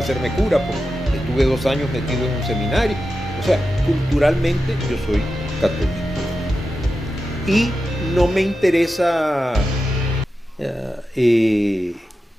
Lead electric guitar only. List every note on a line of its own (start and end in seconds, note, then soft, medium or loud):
0.05 0.57 G5 medium
0.57 0.74 F5 medium
0.73 1.20 D#5 medium
2.08 2.43 D#5 medium
2.42 2.74 F5 medium
2.74 3.39 G5 medium
3.43 3.91 D#5 medium
4.80 5.15 A#4 medium
5.15 5.48 C5 medium
5.50 5.82 C5 medium
5.83 6.46 D#5 medium
7.52 7.87 A#4 medium
7.87 8.18 C5 medium
8.20 9.18 C5 medium